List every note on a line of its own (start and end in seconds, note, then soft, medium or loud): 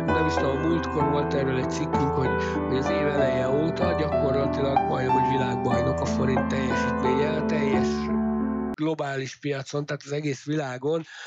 0.00 0.08 E2 soft
0.00 0.10 C3 soft
0.00 0.27 E3 soft
0.00 0.10 C4 soft
0.00 0.10 A4 medium
0.00 0.08 B4 medium
0.00 0.10 D5 medium
0.00 0.10 E5 medium
0.08 1.90 E2 soft
0.08 0.40 B4 medium
0.37 0.88 C3 soft
0.37 1.00 C5 medium
0.71 1.20 C4 soft
1.00 1.51 E3 soft
1.00 1.91 A4 medium
1.32 1.81 C3 soft
1.62 1.94 E3 soft
1.93 3.79 E2 soft
1.93 2.25 A4 medium
2.25 2.76 G3 soft
2.25 2.88 B4 medium
2.55 3.06 D4 soft
2.86 3.38 G3 soft
2.86 3.19 D5 medium
3.18 3.70 B2 soft
3.18 3.82 E5 medium
3.51 4.01 G3 soft
3.81 5.69 E2 soft
3.81 4.13 D5 medium
4.12 4.65 B2 soft
4.12 4.77 E5 medium
4.43 4.96 D4 soft
4.76 5.29 G3 soft
4.76 5.09 G5 medium
5.09 5.60 B2 soft
5.09 5.73 A5 medium
5.40 5.73 G3 soft
5.71 7.68 E2 soft
5.71 6.36 D5 medium
6.07 6.58 A3 soft
6.37 6.91 C4 soft
6.37 6.70 C5 medium
6.70 7.25 A3 soft
6.70 7.04 B4 medium
7.05 7.60 C3 soft
7.05 7.73 A4 medium
7.40 7.74 A3 soft
7.73 8.74 D2 soft
7.73 8.74 F#4 medium
8.08 8.62 A3 soft
8.40 8.74 C4 soft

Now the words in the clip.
Nem is tudom, a múltkor volt erről egy cikkünk, hogy, hogy az év eleje óta gyakorlatilag majdnem, hogy világbajnok a forint teljesítménye, teljes globális piacon, tehát az egész világon